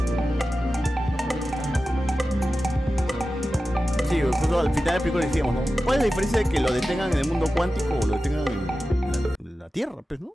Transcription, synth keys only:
0.00 0.41 D5 loud
0.39 0.86 F5 loud
0.84 1.77 A5 loud
1.74 2.20 G5 loud
2.18 3.11 C5 loud
3.08 3.50 A#4 loud
3.53 3.76 C5 loud
3.75 4.39 D5 loud
4.42 4.89 A#4 medium
4.87 5.34 C5 loud
5.32 6.63 A#4 medium
6.66 6.87 D#5 loud
6.88 7.10 C5 loud
7.11 7.58 D5 loud
7.56 7.79 A#4 medium
7.78 8.02 A4 medium
8.01 8.64 G4 medium
8.90 9.35 F4 loud

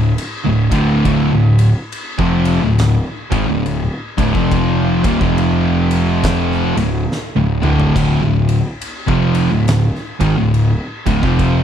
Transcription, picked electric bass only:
0.00 0.17 D1 medium
0.47 0.70 D1 medium
0.72 1.03 D1 loud
1.06 1.30 D1 loud
1.33 1.73 D1 medium
2.19 2.59 F1 loud
2.62 3.02 D1 medium
3.32 3.47 G#1 loud
3.48 3.88 D1 medium
4.18 4.33 D1 loud
4.35 5.00 F1 loud
5.04 5.20 D#1 loud
5.21 6.72 F1 loud
6.77 7.07 D1 medium
7.37 7.61 D1 medium
7.63 7.93 D1 medium
7.96 8.20 D1 medium
8.22 8.62 D1 medium
9.09 9.48 F1 loud
9.51 9.91 D1 medium
10.21 10.36 G#1 loud
10.38 10.77 D1 medium
11.07 11.22 D1 loud
11.23 11.64 F1 loud

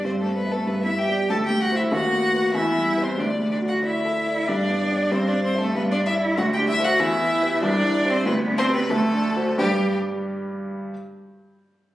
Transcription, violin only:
0.05 0.11 C5 medium
0.21 0.35 A4 medium
0.36 0.53 B4 medium
0.52 0.68 A4 medium
0.67 0.83 B4 medium
0.83 1.00 E5 medium
0.98 1.29 G5 medium
1.30 1.36 A5 medium
1.46 1.62 G5 medium
1.61 1.76 F#5 loud
1.76 1.83 E5 medium
1.92 2.53 F#5 medium
2.54 3.05 E5 medium
3.03 3.21 C5 medium
3.19 3.51 D5 medium
3.51 3.58 D5 medium
3.68 3.74 F#5 medium
3.84 4.50 E5 medium
4.48 5.13 D5 medium
5.11 5.29 C5 medium
5.28 5.44 D5 medium
5.45 5.60 C5 medium
5.60 5.75 A4 medium
5.76 5.82 B4 medium
5.92 5.98 D5 medium
6.06 6.14 E5 loud
6.37 6.44 F#5 medium
6.53 6.59 G5 loud
6.68 6.86 E5 loud
6.84 7.01 F#5 loud
6.99 7.62 E5 loud
7.63 8.12 D5 loud
8.10 8.25 C5 loud
8.26 8.34 B4 loud
8.58 8.65 C5 loud
8.74 8.91 B4 loud
8.90 9.58 A4 loud
9.58 9.95 G4 loud

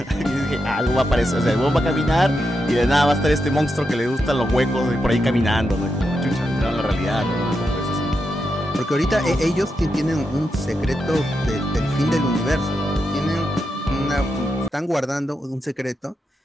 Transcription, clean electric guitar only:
0.11 0.24 G2 loud
0.25 0.40 G2 medium
0.41 0.65 G2 medium
0.86 1.16 G2 loud
1.16 1.46 F2 loud
1.47 1.76 C3 loud
1.76 2.06 G2 loud
2.07 2.37 C#3 loud
2.38 2.82 A#2 loud
2.83 3.58 G2 loud
3.59 3.83 G2 medium
4.21 4.48 C3 loud
4.49 5.09 C3 loud
5.09 5.39 A#2 loud
5.40 5.69 F2 loud
5.70 6.00 G2 loud
6.00 6.30 F2 loud
6.31 6.60 C3 loud
6.60 6.90 G2 loud
6.91 7.20 C#3 loud
7.21 7.66 A#2 medium
7.67 8.42 G2 loud
8.43 8.67 G2 medium
9.04 9.33 C3 loud
9.34 9.58 G2 medium
9.80 9.93 G2 loud
9.95 10.09 G2 medium
10.10 10.34 G2 medium
10.54 10.84 G2 loud
10.84 11.14 F2 loud
11.14 11.44 C3 loud
11.44 11.74 G2 loud
11.75 12.04 C#3 loud
12.04 12.50 A#2 loud
12.50 13.25 G2 medium
13.26 13.51 G2 medium
13.88 14.16 C3 loud
14.17 14.68 C3 loud

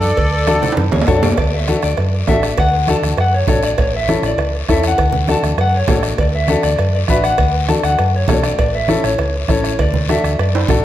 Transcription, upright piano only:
0.47 0.69 D4 medium
0.47 0.69 F#4 medium
0.47 0.69 A4 loud
1.07 1.28 D4 medium
1.07 1.29 F#4 medium
1.07 1.29 A4 loud
1.68 1.89 D4 medium
1.68 1.89 F#4 medium
1.68 1.89 A4 medium
2.28 2.49 D4 medium
2.28 2.49 F#4 medium
2.28 2.49 A4 medium
2.88 3.09 D4 medium
2.88 3.09 F#4 medium
2.88 3.09 A4 medium
3.48 3.69 D4 medium
3.48 3.69 F#4 medium
3.48 3.69 A4 medium
4.09 4.29 C#4 medium
4.09 4.30 E4 medium
4.09 4.30 A4 medium
4.69 4.90 C#4 medium
4.69 4.90 E4 medium
4.69 4.90 A4 medium
5.28 5.49 D4 medium
5.28 5.50 F#4 medium
5.28 5.50 A4 medium
5.88 6.09 D4 medium
5.88 6.09 F#4 medium
5.88 6.10 A4 medium
6.48 6.70 D4 medium
6.48 6.70 F#4 medium
6.48 6.70 A4 medium
7.09 7.30 D4 medium
7.09 7.30 F#4 medium
7.09 7.30 B4 medium
7.69 7.90 D4 medium
7.69 7.90 F#4 medium
7.69 7.90 A4 medium
8.28 8.50 D4 medium
8.28 8.50 F#4 medium
8.28 8.50 A4 medium
8.89 9.10 C#4 medium
8.89 9.10 E4 medium
8.89 9.10 A4 medium
9.49 9.70 C#4 medium
9.49 9.70 E4 medium
9.49 9.71 A4 medium
10.09 10.30 D4 medium
10.09 10.30 F#4 medium
10.09 10.31 A4 medium
10.68 10.84 D4 medium
10.68 10.84 F#4 medium
10.68 10.84 A4 medium

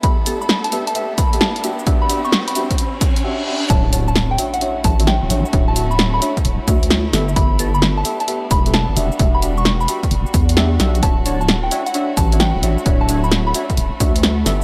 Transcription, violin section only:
0.00 3.21 B3 medium
0.00 3.21 D4 medium
0.00 1.60 E4 medium
0.00 1.62 A4 medium
1.64 3.22 F#4 medium
1.64 3.23 G4 medium
3.70 8.93 A3 medium
3.70 7.10 C#4 medium
3.70 8.93 E4 medium
3.70 7.10 F#4 medium
7.14 10.99 B3 medium
7.14 10.99 D4 medium
8.97 11.01 G3 medium
8.97 14.42 F#4 medium
11.02 14.64 A3 medium
11.02 14.43 C#4 medium
11.02 14.64 E4 medium
14.46 14.64 B3 medium
14.46 14.64 D4 medium

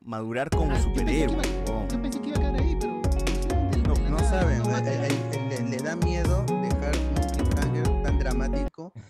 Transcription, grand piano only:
0.53 1.67 F#3 medium
0.98 1.88 A#3 medium
1.20 1.65 C#4 medium
1.44 2.59 F#4 medium
1.66 2.81 C#4 medium
1.89 2.79 A#3 medium
2.13 3.27 G#3 medium
2.35 3.50 F#3 medium
2.81 3.71 A#3 medium
3.05 3.49 C#4 medium
3.27 4.19 F#4 medium
3.50 4.19 C#4 medium
3.73 4.19 A#3 medium
3.96 4.17 G#3 medium
4.19 5.33 G#3 medium
4.65 5.55 A#3 medium
4.87 5.32 C#4 loud
5.11 6.02 F4 medium
5.33 6.02 C#4 medium
5.56 6.02 A#3 medium
5.79 6.02 G#3 medium
6.02 7.16 D#3 medium
6.48 7.37 B3 medium
6.71 7.15 C#4 loud
6.94 7.85 D#4 medium
7.16 7.85 C#4 medium
7.39 7.85 B3 medium
7.63 7.84 F#3 medium
7.86 8.68 F#3 medium
8.31 8.68 A#3 medium
8.53 8.68 C#4 loud

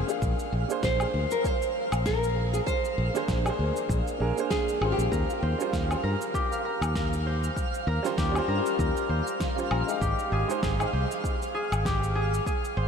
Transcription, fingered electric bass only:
0.22 0.33 A#1 loud
0.53 0.64 A#1 medium
0.83 1.04 A#1 medium
1.14 1.25 D2 medium
1.92 2.59 A#1 medium
2.98 3.09 A#1 medium
3.28 3.49 A#1 medium
3.59 3.70 D2 medium
3.89 4.00 A#1 loud
4.20 4.31 A#1 medium
4.81 4.92 G#1 medium
4.98 5.07 A#1 medium
5.12 5.23 D#2 loud
5.43 5.53 D#2 medium
5.73 5.94 D#2 medium
6.04 6.15 G2 medium
6.81 7.49 D#2 medium
7.87 7.98 D#2 medium
8.18 8.39 D#2 medium
8.48 8.59 G2 medium
8.79 8.90 D#2 loud
9.09 9.21 D#2 medium
9.71 9.82 A#1 medium
10.01 10.12 G#1 loud
10.32 10.43 G#1 medium
10.63 10.84 G#1 medium
10.93 11.04 C2 medium
11.72 12.39 G#1 medium
12.77 12.88 G#1 medium

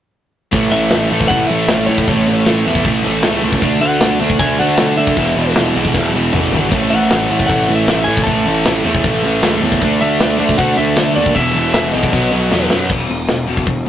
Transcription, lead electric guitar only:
0.72 1.08 E5 loud
1.28 1.47 F#5 loud
1.47 1.88 E5 loud
1.86 2.41 C#5 medium
3.81 4.17 F#5 loud
4.39 4.58 G#5 loud
4.59 4.97 F#5 medium
4.97 5.52 E5 medium
6.90 7.45 F#5 medium
7.46 7.75 F#5 medium
7.76 8.07 E5 medium
8.04 8.23 G#5 loud
8.24 8.79 A5 loud
10.01 10.61 E5 loud
10.58 10.76 F#5 loud
10.77 11.13 E5 medium
11.16 11.35 D5 loud
11.35 11.72 E5 loud
11.74 11.92 E5 medium
11.92 12.70 D#5 medium

